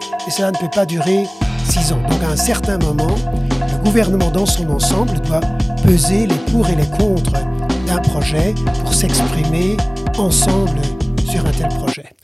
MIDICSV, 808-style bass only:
0, 0, Header, 1, 2, 480
1, 0, Start_track
1, 0, Tempo, 348837
1, 26, Time_signature, 4, 2, 24, 8
1, 16418, End_track
2, 0, Start_track
2, 0, Title_t, "808-style bass"
2, 0, Program_c, 0, 38
2, 1944, Note_on_c, 0, 28, 103
2, 2903, Note_on_c, 0, 35, 100
2, 2924, Note_off_c, 0, 28, 0
2, 3852, Note_off_c, 0, 35, 0
2, 3865, Note_on_c, 0, 28, 101
2, 4573, Note_off_c, 0, 28, 0
2, 4587, Note_on_c, 0, 29, 91
2, 6494, Note_off_c, 0, 29, 0
2, 6503, Note_on_c, 0, 29, 90
2, 6743, Note_on_c, 0, 28, 101
2, 6763, Note_off_c, 0, 29, 0
2, 7349, Note_off_c, 0, 28, 0
2, 7462, Note_on_c, 0, 28, 100
2, 7689, Note_off_c, 0, 28, 0
2, 7704, Note_on_c, 0, 28, 103
2, 8550, Note_off_c, 0, 28, 0
2, 8905, Note_on_c, 0, 31, 90
2, 9613, Note_off_c, 0, 31, 0
2, 9625, Note_on_c, 0, 28, 103
2, 10584, Note_on_c, 0, 35, 100
2, 10604, Note_off_c, 0, 28, 0
2, 11532, Note_off_c, 0, 35, 0
2, 11544, Note_on_c, 0, 28, 102
2, 12252, Note_off_c, 0, 28, 0
2, 12263, Note_on_c, 0, 29, 90
2, 14172, Note_off_c, 0, 29, 0
2, 14185, Note_on_c, 0, 29, 90
2, 14424, Note_on_c, 0, 28, 99
2, 14445, Note_off_c, 0, 29, 0
2, 15030, Note_off_c, 0, 28, 0
2, 15144, Note_on_c, 0, 28, 97
2, 15370, Note_off_c, 0, 28, 0
2, 15386, Note_on_c, 0, 28, 102
2, 16231, Note_off_c, 0, 28, 0
2, 16418, End_track
0, 0, End_of_file